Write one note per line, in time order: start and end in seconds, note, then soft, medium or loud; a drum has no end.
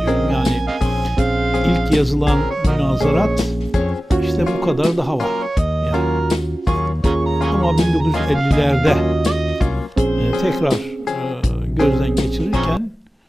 0.00 0.68 A#1 medium
0.00 0.33 D#5 medium
0.07 0.33 F3 medium
0.07 0.87 C4 medium
0.07 0.32 C4 medium
0.07 0.88 C#4 medium
0.07 0.32 C#4 medium
0.07 0.32 G#4 medium
0.07 0.88 A#4 medium
0.07 closed hi-hat medium
0.31 0.66 G#5 medium
0.45 snare loud
0.45 closed hi-hat medium
0.45 tambourine loud
0.67 0.76 D#5 medium
0.67 0.74 F5 medium
0.67 1.21 G#5 medium
0.67 snare soft
0.81 1.14 A#1 medium
0.81 1.06 F3 medium
0.81 1.06 C4 medium
0.81 0.97 C#4 medium
0.81 1.05 C#4 medium
0.81 1.05 G#4 medium
0.81 0.98 G#4 medium
0.81 0.98 C5 medium
0.81 kick medium
0.81 closed hi-hat medium
1.04 snare soft
1.17 2.47 A#1 medium
1.17 2.23 C4 medium
1.17 2.24 C#4 medium
1.17 2.24 G#4 medium
1.17 1.92 G#4 medium
1.17 1.92 C5 medium
1.17 1.90 F5 loud
1.17 kick loud
1.17 closed hi-hat medium
1.54 1.79 F3 medium
1.54 1.79 C4 medium
1.54 1.78 C#4 medium
1.54 1.78 G#4 medium
1.54 closed hi-hat medium
1.92 snare loud
1.92 closed hi-hat medium
1.92 tambourine loud
2.27 2.52 F3 soft
2.27 2.52 C4 medium
2.27 2.52 C#4 medium
2.27 2.51 G#4 medium
2.27 2.48 A#4 medium
2.27 kick medium
2.27 closed hi-hat medium
2.50 2.64 C#5 medium
2.64 2.97 A#1 loud
2.64 2.75 F#4 soft
2.64 2.74 A#4 soft
2.64 3.05 D#5 medium
2.64 kick medium
2.64 closed hi-hat medium
3.00 3.66 A#1 medium
3.00 3.26 F3 medium
3.00 3.80 A#3 medium
3.00 3.25 C4 medium
3.00 3.81 C#4 medium
3.00 3.25 C#4 medium
3.00 3.25 G#4 medium
3.00 3.81 G#4 medium
3.00 3.38 C#5 medium
3.00 closed hi-hat medium
3.38 snare loud
3.38 closed hi-hat medium
3.38 tambourine loud
3.60 snare soft
3.74 3.92 F2 medium
3.74 3.99 F3 medium
3.74 3.99 C4 medium
3.74 3.91 C#4 medium
3.74 3.98 C#4 medium
3.74 3.98 G#4 medium
3.74 3.91 G#4 medium
3.74 3.92 C#5 medium
3.74 kick medium
3.74 closed hi-hat medium
4.10 4.43 D#2 medium
4.10 4.84 F#3 medium
4.10 5.17 C#4 medium
4.10 5.17 F4 medium
4.10 5.17 F#4 medium
4.10 4.84 C#5 medium
4.10 kick loud
4.10 closed hi-hat medium
4.47 4.72 F#3 medium
4.47 4.72 A#3 medium
4.47 4.71 C#4 medium
4.47 4.71 F4 medium
4.47 closed hi-hat medium
4.83 snare loud
4.83 closed hi-hat medium
4.83 tambourine loud
5.20 5.45 F#3 soft
5.20 5.45 A#3 medium
5.20 5.45 C#4 medium
5.20 5.44 F4 medium
5.20 5.44 A#4 medium
5.20 closed hi-hat medium
5.43 5.60 C#5 medium
5.57 6.54 D#2 medium
5.57 5.96 D#5 medium
5.57 kick medium
5.57 closed hi-hat medium
5.94 6.19 F#3 medium
5.94 6.19 A#3 medium
5.94 6.74 C#4 medium
5.94 6.18 C#4 medium
5.94 6.18 F4 medium
5.94 6.74 F4 medium
5.94 6.74 F#4 medium
5.94 6.30 A#4 medium
5.94 closed hi-hat medium
6.30 snare loud
6.30 closed hi-hat medium
6.30 tambourine medium
6.67 6.99 D#2 medium
6.67 6.92 F#3 medium
6.67 6.92 A#3 medium
6.67 6.92 C#4 medium
6.67 6.91 F4 medium
6.67 6.83 F4 medium
6.67 6.83 F#4 medium
6.67 6.84 G#4 medium
6.67 6.87 C#6 loud
6.67 kick medium
6.67 closed hi-hat medium
7.03 8.33 D#2 medium
7.03 8.10 C#4 medium
7.03 7.77 F4 medium
7.03 8.10 F4 medium
7.03 8.11 G#4 medium
7.03 7.77 C#5 medium
7.03 7.12 G#5 medium
7.03 7.12 A#5 medium
7.03 7.24 C#6 medium
7.03 kick loud
7.03 closed hi-hat medium
7.26 7.40 A#5 loud
7.41 7.66 F#3 soft
7.41 7.65 A#3 medium
7.41 7.65 C#4 medium
7.41 7.65 F4 medium
7.41 7.51 G#5 medium
7.41 7.50 A#5 medium
7.41 7.61 C#6 medium
7.41 closed hi-hat medium
7.63 7.77 A#5 medium
7.77 8.02 G#5 medium
7.77 snare loud
7.77 closed hi-hat medium
7.77 tambourine medium
8.00 8.14 A#5 medium
8.14 8.39 F#3 medium
8.14 8.38 A#3 medium
8.14 8.38 C#4 medium
8.14 8.38 F4 medium
8.14 8.23 D#5 medium
8.14 8.23 F5 medium
8.14 8.37 G#5 medium
8.14 closed hi-hat medium
8.36 8.50 F5 medium
8.51 8.83 D#2 loud
8.51 8.59 D#5 medium
8.51 8.60 F5 medium
8.51 8.74 G#5 medium
8.51 kick medium
8.51 closed hi-hat medium
8.72 8.91 F5 medium
8.86 9.51 D#2 loud
8.86 9.12 F#3 medium
8.86 9.12 A#3 medium
8.86 9.67 C#4 medium
8.86 9.11 C#4 medium
8.86 9.11 F4 medium
8.86 9.67 F4 medium
8.86 9.67 F#4 medium
8.86 9.24 D#5 medium
8.86 closed hi-hat medium
9.25 9.61 D#5 loud
9.25 snare loud
9.25 closed hi-hat medium
9.25 tambourine loud
9.47 snare soft
9.61 9.79 C2 medium
9.61 9.85 F#3 soft
9.61 9.85 A#3 soft
9.61 9.85 C#4 medium
9.61 9.85 F4 medium
9.61 9.77 F4 medium
9.61 9.77 F#4 medium
9.61 9.77 C#5 medium
9.61 kick medium
9.61 closed hi-hat medium
9.96 10.30 A#1 medium
9.96 11.03 C4 medium
9.96 11.03 C#4 medium
9.96 10.71 G#4 medium
9.96 11.04 G#4 medium
9.96 10.71 C5 loud
9.96 kick loud
9.96 closed hi-hat medium
10.33 10.58 F3 medium
10.33 10.58 C4 medium
10.33 10.58 C#4 medium
10.33 10.57 G#4 medium
10.33 closed hi-hat medium
10.70 snare loud
10.70 closed hi-hat medium
10.70 tambourine medium
11.07 11.32 F3 medium
11.07 11.32 C4 medium
11.07 11.31 C#4 medium
11.07 11.31 G#4 medium
11.07 closed hi-hat medium
11.44 12.40 A#1 medium
11.44 kick medium
11.44 closed hi-hat medium
11.80 12.05 F3 medium
11.80 12.60 C4 medium
11.80 12.05 C4 medium
11.80 12.04 C#4 medium
11.80 12.61 C#4 medium
11.80 12.04 G#4 medium
11.80 12.61 G#4 medium
11.80 closed hi-hat medium
12.17 snare loud
12.17 closed hi-hat medium
12.17 tambourine loud
12.39 snare soft
12.53 12.77 A#1 medium
12.53 12.77 F3 medium
12.53 12.77 C4 medium
12.53 12.69 C#4 medium
12.53 12.77 C#4 medium
12.53 12.77 G#4 medium
12.53 12.70 G#4 medium
12.53 12.70 C5 medium
12.53 12.63 G#5 medium
12.53 12.64 A#5 medium
12.53 12.74 C#6 loud
12.53 kick medium
12.53 closed hi-hat medium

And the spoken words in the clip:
diyorum yani ilk yazılan münazarat işte bu kadar daha var. Yani. Ama 1950'lerde e, tekrar e, gözden geçirirken